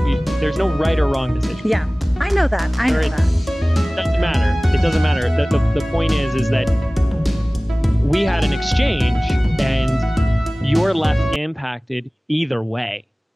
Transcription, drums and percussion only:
0.12 mid tom medium
0.27 snare loud
0.27 closed hi-hat medium
0.56 closed hi-hat medium
0.85 kick loud
0.85 closed hi-hat medium
1.14 closed hi-hat medium
1.43 snare loud
1.43 closed hi-hat medium
1.72 kick medium
1.72 closed hi-hat medium
2.01 kick medium
2.01 clap medium
2.01 closed hi-hat medium
2.31 clap medium
2.31 closed hi-hat medium
2.59 clap medium
2.59 closed hi-hat medium
2.74 clap medium
2.89 clap loud
2.89 closed hi-hat medium
3.03 clap medium
3.18 kick loud
3.18 closed hi-hat medium
3.18 crash loud
3.47 closed hi-hat medium
3.76 snare loud
3.76 closed hi-hat medium
4.05 kick medium
4.05 closed hi-hat medium
4.34 kick medium
4.34 closed hi-hat medium
4.63 kick loud
4.63 closed hi-hat medium
4.78 mid tom medium
4.92 snare loud
4.92 closed hi-hat medium
5.22 closed hi-hat medium
5.51 kick loud
5.51 closed hi-hat medium
5.80 closed hi-hat medium
6.09 snare loud
6.09 closed hi-hat medium
6.39 closed hi-hat medium
6.67 kick medium
6.67 closed hi-hat medium
6.97 kick loud
6.97 closed hi-hat medium
7.11 mid tom medium
7.26 snare loud
7.26 closed hi-hat medium
7.55 closed hi-hat medium
7.84 kick loud
7.84 closed hi-hat medium
8.13 closed hi-hat medium
8.42 snare loud
8.42 closed hi-hat medium
8.71 kick medium
8.71 closed hi-hat medium
9.00 kick medium
9.00 closed hi-hat medium
9.30 kick loud
9.30 closed hi-hat medium
9.44 mid tom medium
9.59 snare loud
9.59 closed hi-hat medium
9.88 closed hi-hat medium
10.17 kick loud
10.17 closed hi-hat medium
10.46 closed hi-hat medium
10.75 snare loud
10.75 closed hi-hat medium
11.04 kick medium
11.04 closed hi-hat medium
11.04 cowbell medium

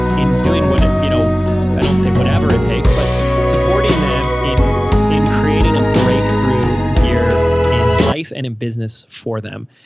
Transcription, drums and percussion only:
0.10 closed hi-hat soft
0.44 closed hi-hat soft
0.78 kick medium
0.78 closed hi-hat medium
1.12 closed hi-hat soft
1.46 closed hi-hat soft
1.82 snare medium
2.15 high tom medium
2.33 mid tom medium
2.50 mid tom medium
2.85 kick medium
2.85 crash medium
3.19 ride soft
3.54 ride soft
3.88 snare loud
3.88 ride medium
4.23 ride soft
4.57 kick medium
4.57 ride soft
4.92 kick medium
4.92 ride medium
5.26 ride soft
5.60 kick medium
5.60 ride soft
5.94 snare loud
5.94 ride medium
6.29 ride soft
6.63 ride soft
6.96 kick medium
6.96 ride medium
7.30 ride soft
7.64 ride soft
7.98 snare loud
7.98 ride medium

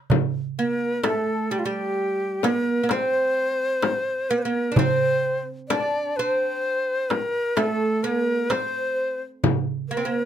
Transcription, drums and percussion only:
0.10 darbuka dum medium
0.10 frame drum medium
1.04 darbuka tek medium
1.04 frame drum medium
1.26 darbuka ka soft
1.50 darbuka ka soft
2.43 darbuka tek medium
2.43 frame drum medium
2.89 darbuka tek medium
2.89 frame drum medium
3.82 darbuka tek medium
3.82 frame drum medium
4.76 darbuka dum medium
4.76 frame drum medium
5.70 darbuka tek medium
5.70 frame drum medium
5.93 darbuka ka soft
6.17 darbuka ka soft
7.10 darbuka tek medium
7.10 frame drum medium
7.57 darbuka tek medium
7.57 frame drum medium
8.03 darbuka ka soft
8.50 darbuka tek medium
8.50 frame drum medium
9.44 darbuka dum medium
9.44 frame drum loud

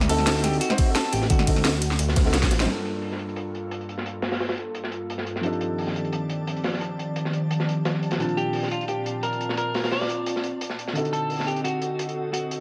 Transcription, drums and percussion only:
0.01 snare soft
0.01 closed hi-hat soft
0.09 closed hi-hat medium
0.09 ride medium
0.18 snare soft
0.26 snare loud
0.26 closed hi-hat loud
0.26 open hi-hat medium
0.35 snare soft
0.44 snare soft
0.44 closed hi-hat medium
0.44 ride medium
0.53 closed hi-hat soft
0.61 closed hi-hat loud
0.61 closed hi-hat medium
0.70 snare medium
0.78 kick loud
0.78 closed hi-hat medium
0.78 ride medium
0.95 snare loud
0.95 closed hi-hat loud
0.95 closed hi-hat medium
1.04 closed hi-hat soft
1.13 closed hi-hat medium
1.13 ride medium
1.22 snare medium
1.30 kick loud
1.30 closed hi-hat loud
1.30 closed hi-hat medium
1.39 snare soft
1.47 kick medium
1.47 closed hi-hat medium
1.47 ride medium
1.56 snare soft
1.65 snare loud
1.65 closed hi-hat loud
1.74 snare soft
1.82 closed hi-hat medium
1.82 ride medium
1.91 snare soft
1.99 closed hi-hat medium
1.99 closed hi-hat loud
2.08 snare medium
2.15 kick loud
2.15 snare loud
2.15 closed hi-hat medium
2.15 open hi-hat medium
2.15 ride medium
2.26 snare soft
2.33 snare loud
2.33 snare medium
2.33 closed hi-hat loud
2.33 open hi-hat medium
2.43 kick medium
2.43 snare medium
2.43 snare loud
2.43 open hi-hat medium
2.50 snare loud
2.50 closed hi-hat medium
2.50 open hi-hat medium
2.50 ride medium
2.59 snare medium
2.59 snare loud
2.59 open hi-hat medium
2.67 closed hi-hat medium
2.77 closed hi-hat soft
2.85 closed hi-hat medium
3.02 open hi-hat medium
3.12 snare soft
3.19 closed hi-hat medium
3.29 closed hi-hat soft
3.36 closed hi-hat medium
3.55 closed hi-hat medium
3.71 closed hi-hat medium
3.81 closed hi-hat soft
3.89 closed hi-hat medium
3.98 snare medium
4.06 closed hi-hat medium
4.22 snare loud
4.22 open hi-hat medium
4.31 snare loud
4.31 open hi-hat medium
4.40 snare medium
4.40 open hi-hat medium
4.49 snare loud
4.49 open hi-hat medium
4.58 closed hi-hat medium
4.75 closed hi-hat medium
4.84 snare soft
4.92 closed hi-hat medium
5.10 closed hi-hat medium
5.18 snare medium
5.26 closed hi-hat medium
5.36 snare soft
5.43 closed hi-hat medium
5.53 closed hi-hat soft
5.61 closed hi-hat medium
5.78 open hi-hat medium
5.87 snare soft
5.96 closed hi-hat medium
6.05 closed hi-hat soft
6.13 closed hi-hat medium
6.30 closed hi-hat medium
6.47 closed hi-hat medium
6.56 closed hi-hat soft
6.64 snare loud
6.64 open hi-hat medium
6.73 snare medium
6.81 closed hi-hat medium
6.99 closed hi-hat medium
7.16 closed hi-hat medium
7.25 snare soft
7.33 closed hi-hat medium
7.51 closed hi-hat medium
7.60 snare medium
7.69 closed hi-hat medium
7.85 snare loud
7.85 closed hi-hat medium
7.94 snare soft
8.03 closed hi-hat medium
8.11 snare loud
8.11 closed hi-hat medium
8.20 closed hi-hat medium
8.29 closed hi-hat soft
8.38 closed hi-hat medium
8.53 open hi-hat medium
8.63 snare soft
8.71 closed hi-hat medium
8.81 closed hi-hat soft
8.88 closed hi-hat medium
9.06 closed hi-hat medium
9.23 closed hi-hat medium
9.33 closed hi-hat soft
9.41 closed hi-hat medium
9.49 snare medium
9.57 closed hi-hat medium
9.74 snare loud
9.74 open hi-hat medium
9.84 snare loud
9.84 open hi-hat medium
9.92 snare loud
9.92 open hi-hat medium
10.01 snare medium
10.01 open hi-hat medium
10.09 closed hi-hat medium
10.26 closed hi-hat medium
10.36 snare soft
10.43 closed hi-hat medium
10.61 closed hi-hat medium
10.70 snare soft
10.79 closed hi-hat medium
10.88 snare soft
10.95 closed hi-hat medium
11.05 closed hi-hat soft
11.13 closed hi-hat medium
11.30 open hi-hat medium
11.40 snare soft
11.48 closed hi-hat medium
11.56 closed hi-hat soft
11.65 closed hi-hat medium
11.82 closed hi-hat medium
11.99 closed hi-hat medium
12.09 closed hi-hat soft
12.34 closed hi-hat medium
12.51 closed hi-hat medium

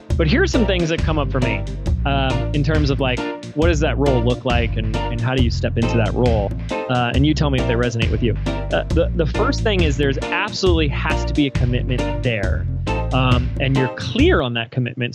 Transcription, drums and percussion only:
0.10 kick loud
0.10 closed hi-hat medium
0.10 high bongo medium
0.54 closed hi-hat medium
0.54 high bongo medium
0.79 snare medium
0.79 closed hi-hat medium
0.98 kick loud
0.98 snare loud
0.98 closed hi-hat loud
1.42 closed hi-hat medium
1.42 low bongo medium
1.67 closed hi-hat medium
1.86 kick loud
1.86 closed hi-hat loud
1.86 high bongo medium
2.30 closed hi-hat medium
2.54 closed hi-hat medium
2.74 kick loud
2.74 snare loud
2.74 closed hi-hat medium
2.99 high bongo medium
3.17 closed hi-hat medium
3.43 closed hi-hat medium
3.62 kick loud
3.62 closed hi-hat medium
3.62 high bongo medium
4.06 closed hi-hat medium
4.06 high bongo medium
4.30 closed hi-hat medium
4.50 kick loud
4.50 snare loud
4.50 closed hi-hat loud
4.94 closed hi-hat medium
4.94 low bongo medium
5.19 closed hi-hat soft
5.38 kick loud
5.38 closed hi-hat loud
5.38 high bongo medium
5.82 closed hi-hat medium
6.06 closed hi-hat medium
6.26 kick loud
6.26 snare loud
6.26 closed hi-hat medium
6.51 high bongo medium
6.69 closed hi-hat medium
6.95 closed hi-hat medium
7.14 kick loud
7.14 closed hi-hat medium
7.14 high bongo medium
7.58 closed hi-hat medium
7.58 high bongo medium
7.83 closed hi-hat medium
8.02 kick loud
8.02 snare loud
8.02 closed hi-hat loud
8.46 closed hi-hat medium
8.46 low bongo medium
8.71 closed hi-hat soft
8.90 kick loud
8.90 closed hi-hat loud
8.90 high bongo medium
9.35 closed hi-hat medium
9.58 closed hi-hat medium
9.79 kick loud
9.79 snare loud
9.79 closed hi-hat medium
10.03 high bongo medium
10.22 closed hi-hat medium
10.48 closed hi-hat medium
10.66 kick loud
10.66 closed hi-hat medium
10.66 high bongo medium
11.10 closed hi-hat medium
11.10 high bongo medium
11.35 closed hi-hat medium
11.55 kick loud
11.55 snare loud
11.55 closed hi-hat loud
11.99 closed hi-hat medium
11.99 low bongo medium
12.24 closed hi-hat soft
12.43 kick loud
12.43 closed hi-hat loud
12.43 high bongo medium
12.87 closed hi-hat medium
13.11 closed hi-hat medium
13.31 kick loud
13.31 snare loud
13.31 closed hi-hat medium
13.31 high bongo medium
13.56 high bongo medium
13.75 closed hi-hat medium
13.75 high bongo medium
13.75 low bongo medium
14.01 closed hi-hat medium
14.19 kick loud
14.19 closed hi-hat medium
14.19 high bongo medium

